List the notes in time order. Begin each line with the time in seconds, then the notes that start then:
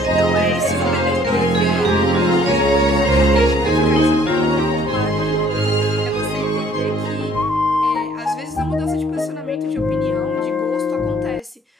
0.04 F1 F2 G#3 C5 D#5 G#5 A#5
0.19 C4 G#4 F5 C6
0.34 G#3 C5 G#5
0.49 C4 G#4 F5 C6
0.64 F1 F2 G#3 C5 C#5 F5 G#5
0.80 C4 G#4 F5 C6
0.95 G#3 C5 G#5
1.11 C4 G#4 F5 C6
1.25 F1 F2 G#3 A#4 C5 G#5
1.40 C4 G#4 F5 C6
1.55 G#3 G#4 C5 G#5
1.70 C4 G#4 F5 C6
1.85 F1 F2 G#3 G4 C5 G#5 A#5
2.00 C4 G#4 F5 C6
2.15 G#3 F4 C5 G#5
2.30 C4 G#4 F5 C6
2.45 C#2 A#3 A#4 C#5 G#5
2.61 C#4 G#4 F5 A#5
2.75 A#3 A#4 C#5 G#5
2.90 C#4 G#4 F5 A#5
3.06 C#2 A#3 A#4 C5 C#5 G#5
3.21 C#4 G#4 F5 A#5
3.36 A#3 A#4 C#5 G#5
3.51 C#4 G#4 F5 A#5
3.65 D#2 D#4 G#4 C5 G#5
3.81 C4 G#4 D#5 C6
3.96 D#4 C5 G#5
4.11 C4 G#4 D#5 C6
4.26 D#2 C4 F4 C5 C#5 G5 A#5
4.41 C#4 C#5 D#5 F5
4.57 C4 G4 C5 C#5 G5
4.72 C#4 C#5 D#5 F5
4.87 G#1 D#4 G#4 C5 G#5 C6
5.03 C4 G#4 D#5 C6
5.19 D#4 C5 G#5
5.34 C4 G#4 D#5 C6
5.50 G#1 D#4 C5 G#5 F6
5.65 C4 G#4 D#5 C6
5.81 D#4 C5 G#5
5.96 C4 G#4 D#5 C6
6.12 G#1 D#4 C5 G#5 D#6
6.27 C4 G#4 D#5 C6
6.42 D#4 C5 G#5 C#6
6.58 C4 G#4 D#5 C6
6.73 G#1 D#4 C5 G#5 C6
6.88 C4 G#4 D#5 C6
7.03 D#4 C5 G#5 A#5
7.19 C4 G#4 D#5 C6
7.35 G#1 G#2 D#3 D#4 C6
7.42 C#6
7.49 C6
7.95 C4 D#4 G#4 A#5
8.25 G#5
8.56 D#2 G5
8.72 D#5
8.86 F5
9.16 C4 D#4 G#4 D#5
9.47 C#5
9.77 G#1 G#2 F3 C5
10.37 D#4 F4 A4
10.97 G#1 G#2